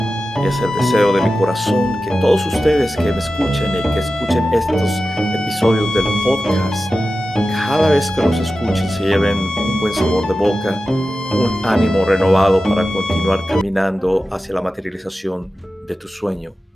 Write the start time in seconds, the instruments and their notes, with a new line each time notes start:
Already playing: harpsichord A2 B3 E4 D5, cello A2, violin G#5
0.36 cello C#3, harpsichord C#3, violin B5
0.79 cello B2, harpsichord B2
1.19 harpsichord C#4 E4 C#5
1.23 cello A2, harpsichord A2, violin A5
1.66 cello G#2, harpsichord G#2
2.10 harpsichord F#2, cello F#2, violin G#5
2.54 cello D2, harpsichord D2, violin F#5
2.98 cello E2, harpsichord E2, violin E5
3.41 harpsichord C#2, cello C#2
3.85 harpsichord D2, cello D2
4.29 harpsichord E2, cello E2, violin A5
4.69 harpsichord D#4 A4
4.73 cello F#2, harpsichord F#2, violin F#5
5.17 cello G#2, harpsichord G#2
5.62 harpsichord A2, cello A2, violin C#6
6.06 harpsichord G#2, cello G#2
6.45 harpsichord C4 D#4 G#4
6.49 harpsichord F#2, cello F#2, violin C6
6.72 violin G#5
6.92 harpsichord A2, cello A2, violin F#5
7.36 harpsichord G#2, cello G#2, violin G#5
7.80 harpsichord F#2, cello F#2
8.19 harpsichord C#4 E4 G#4
8.23 harpsichord E2, cello E2, violin E5
8.32 violin F#5
8.39 violin E5
8.48 violin F#5
8.56 violin E5
8.64 harpsichord F#2, cello F#2, violin F#5
8.72 violin E5
8.80 violin F#5
8.88 violin E5
9.12 harpsichord E2, cello E2, violin C#6
9.57 cello C#2, harpsichord C#2
9.97 cello D#2, harpsichord D#4 F#4 G#4
10.01 harpsichord D#2, violin C6
10.23 violin A5
10.44 cello G#2, harpsichord G#2, violin G#5
10.88 harpsichord C3, cello C3, violin C6
11.31 harpsichord G#2, cello G#2
11.71 harpsichord C#4 E4 G#4
11.75 harpsichord E2, cello E2, violin E5
12.20 harpsichord F#2, cello F#2
12.65 harpsichord G#2, cello G#2, violin C#6
13.10 harpsichord E2, cello E2
13.49 harpsichord C#4 D#4 A4
13.54 cello F#2, harpsichord F#2, violin B5